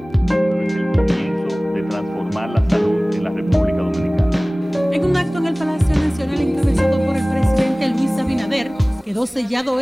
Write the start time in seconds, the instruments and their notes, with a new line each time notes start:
Already playing: upright bass E2, analog synth pad D#3 A#3 C#4 F4 G5, tine electric piano C#4 D#4 F4 G4
0.14 kick
0.22 tine electric piano F3
0.26 analog synth pad F3 G#3 C4 D#4, tine electric piano G3, closed hi-hat
0.30 tine electric piano G#3 D#4, felt piano C5
0.35 tine electric piano G4
0.69 closed hi-hat
0.94 felt piano A#4, kick
1.08 snare, closed hi-hat
1.50 closed hi-hat
1.91 closed hi-hat
2.32 closed hi-hat
2.57 kick
2.67 tine electric piano F3 G#3, closed hi-hat
2.72 tine electric piano D#4 G#4, felt piano G#4, snare
2.81 tine electric piano A#4
3.12 closed hi-hat
3.47 tine electric piano F3
3.52 upright bass D#2, analog synth pad D#3 A#3 C#4 F4 G5, tine electric piano C#4, felt piano D#5, kick, closed hi-hat
3.56 tine electric piano D#4
3.61 tine electric piano G4
3.94 closed hi-hat
4.19 kick
4.32 snare, closed hi-hat
4.73 felt piano C#5, closed hi-hat
5.02 upright bass C#2
5.14 closed hi-hat
5.56 closed hi-hat
5.81 upright bass C#2, kick
5.94 upright bass D#2, snare, closed hi-hat
6.32 tine electric piano C#4 F4, closed hi-hat
6.36 upright bass E2, tine electric piano D#4 A#4
6.63 kick
6.70 tine electric piano F3
6.75 upright bass F2, analog synth pad F3 G#3 C4 D#4, tine electric piano G#3, felt piano C5, closed hi-hat
6.80 tine electric piano D#4
6.84 tine electric piano G5
7.18 closed hi-hat
7.43 felt piano C5, kick
7.56 snare, closed hi-hat
7.98 closed hi-hat
8.25 upright bass F2
8.38 closed hi-hat
8.80 kick, closed hi-hat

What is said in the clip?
pero es el comienzo de transformar la salud en la República Dominicana. En un acto en el Palacio Nacional encabezado por el presidente Luis Abinader, quedó sellado